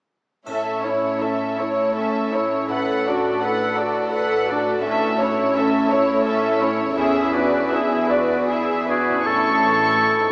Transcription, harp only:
0.46 2.68 A2 soft
0.84 2.33 C#4 soft
1.21 5.11 A4 soft
1.59 2.73 C#5 soft
1.97 2.73 E4 soft
2.34 2.73 C#4 soft
2.69 4.86 A2 soft
3.07 4.50 D4 soft
3.42 4.88 B4 soft
3.78 4.88 D5 soft
4.15 4.89 F#4 soft
4.51 4.89 D4 soft
4.87 7.01 A2 soft
5.21 6.60 C#4 soft
5.56 7.01 A4 soft
5.92 7.01 C#5 soft
6.26 9.17 E4 soft
6.61 7.00 C#4 soft
6.97 9.30 E2 soft
7.34 8.87 D4 soft
7.71 9.30 G#4 soft
8.10 9.30 D5 soft
8.48 9.30 F#4 soft
8.88 9.30 D4 soft
9.09 10.32 A2 soft
9.13 10.32 C#4 soft
9.18 10.29 E4 soft
9.18 10.32 C#5 soft
10.21 10.32 G#2 soft
10.25 10.32 B3 soft

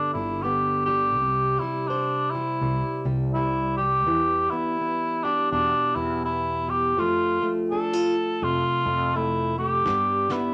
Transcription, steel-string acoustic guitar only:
0.00 1.15 G2 medium
0.00 1.16 D3 medium
0.00 0.87 G3 medium
0.00 0.44 B3 medium
0.00 0.15 D4 soft
0.17 1.17 D4 soft
0.45 1.16 B3 soft
0.88 1.61 G3 soft
1.16 4.03 C3 medium
1.61 2.34 G3 medium
1.90 4.03 C5 medium
2.35 2.61 G3 medium
2.62 3.04 G3 medium
3.06 3.34 G3 medium
3.36 3.78 G3 soft
3.79 6.67 G3 soft
4.07 6.93 E3 medium
4.52 4.80 B3 soft
4.81 5.95 B3 soft
5.25 6.94 G4 soft
5.52 6.93 B2 medium
5.96 6.24 B3 soft
6.26 6.97 B3 soft
6.68 6.97 G3 soft
6.97 9.84 F3 medium
6.97 7.41 A3 medium
7.42 8.85 A3 soft
7.72 7.93 D4 medium
7.93 8.14 F4 soft
8.43 9.84 C3 medium
8.86 9.14 A3 soft
9.16 9.57 A3 soft
9.58 9.83 A3 soft
9.86 10.53 G2 medium
9.86 10.53 G3 medium
9.86 10.30 B3 medium
9.86 10.53 D4 medium
10.31 10.53 B3 medium

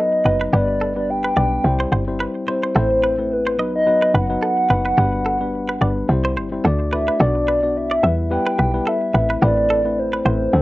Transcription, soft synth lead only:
0.00 0.56 D#5 loud
0.55 0.97 D5 loud
0.98 1.12 D5 loud
1.10 2.21 G5 loud
2.49 2.63 C5 medium
2.64 3.34 C5 loud
3.32 3.75 B4 medium
3.76 4.12 D#5 loud
4.16 6.61 F#5 loud
6.94 7.23 E5 medium
7.22 7.78 D5 loud
7.77 8.32 E5 loud
8.33 8.90 G5 loud
8.88 9.43 E5 loud
9.44 10.01 D5 loud
9.99 10.62 C5 loud

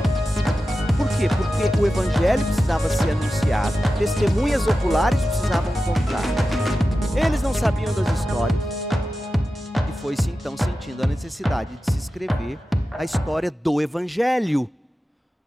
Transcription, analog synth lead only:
0.05 0.18 D#5 loud
0.36 0.50 D#5 loud
0.68 0.81 F#5 loud
1.00 1.08 D#5 medium
1.21 1.65 D#5 loud
1.74 1.87 C#5 loud
2.05 2.19 D#5 loud
2.37 2.50 D#5 loud
2.69 2.77 C#5 medium
2.90 3.34 C#5 loud
3.43 3.56 C#5 loud
3.74 3.88 D#5 medium
4.06 4.19 D#5 loud
4.38 4.47 C#5 medium
4.59 5.03 C#5 loud
5.12 5.25 D#5 loud
5.43 5.57 D#5 loud
5.75 5.88 F#5 loud
6.07 6.16 E5 medium
6.28 6.72 D#5 loud

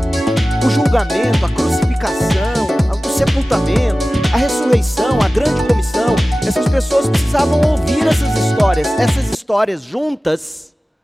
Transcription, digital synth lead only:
0.13 0.22 C#5 medium
0.27 0.33 C#5 medium
0.37 1.06 F#5 loud
1.10 1.25 A5 medium
1.72 1.84 F#5 medium
2.07 2.22 A5 loud
2.31 2.60 A5 medium
4.00 4.09 C#5 medium
4.14 4.21 C#5 medium
4.24 4.54 F#5 medium
4.97 5.12 A5 loud
5.59 5.71 A5 medium
5.94 6.09 A5 loud
6.32 6.44 F#5 loud
6.56 6.72 D#5 loud
7.87 7.96 C#5 medium
8.01 8.08 C#5 medium
8.11 8.80 F#5 loud
8.84 8.99 A5 loud

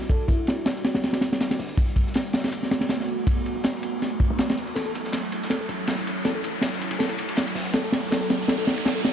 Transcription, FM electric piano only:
0.10 0.27 A4 medium
0.28 0.66 E4 medium
4.75 4.82 A4 medium
4.86 4.91 A4 medium
5.50 5.57 A4 medium
5.61 5.66 A4 medium
6.25 6.32 A4 medium
6.35 6.41 A4 medium
6.99 7.06 A4 medium
7.09 7.15 A4 medium
7.74 7.80 A4 medium
7.84 7.90 A4 medium
8.11 8.18 A4 medium
8.21 8.27 A4 medium
8.48 8.55 A4 medium
8.58 8.64 A4 medium
8.85 8.92 A4 medium
8.95 9.01 A4 medium

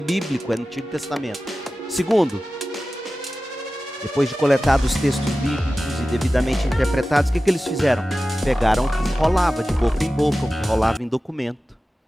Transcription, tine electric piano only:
1.79 1.99 C#4 medium
1.79 1.99 F4 medium
1.79 1.99 F#4 medium
1.79 1.99 A#4 medium
2.61 2.75 C#4 medium
2.61 2.75 F4 medium
2.61 2.75 F#4 medium
2.61 2.75 A#4 medium
6.85 7.04 C#4 medium
6.85 7.04 F4 medium
6.85 7.04 F#4 medium
6.85 7.04 A#4 medium
7.66 7.81 C#4 medium
7.66 7.81 F4 medium
7.66 7.81 F#4 medium
7.66 7.81 A#4 medium

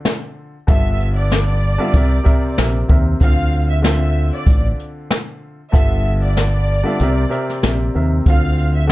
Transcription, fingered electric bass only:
0.69 1.77 G1 loud
1.94 2.19 C2 loud
2.58 2.83 A#1 medium
2.90 3.14 D#2 medium
3.21 4.30 D2 loud
4.47 4.71 A1 medium
5.74 6.82 G1 loud
7.01 7.25 C2 loud
7.64 7.88 A#1 medium
7.95 8.19 D#2 medium
8.27 8.91 D2 loud

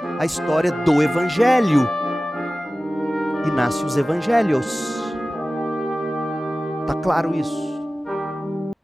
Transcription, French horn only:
0.01 0.17 C4 medium
0.36 0.51 C4 medium
0.69 0.84 C4 medium
1.03 1.17 C4 medium
1.35 1.50 D4 medium
1.67 1.82 D4 medium
2.00 2.15 D4 medium
2.33 2.48 D4 soft
2.65 3.94 D#4 medium
3.98 4.64 D#4 medium
4.65 5.32 A#3 medium
5.32 5.93 A#3 soft
6.01 6.33 A#3 soft
6.35 7.02 D#4 medium
7.03 8.04 D4 medium
8.39 8.73 G3 soft

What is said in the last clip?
a história do Evangelho e nasce os evangelhos. Está claro isso?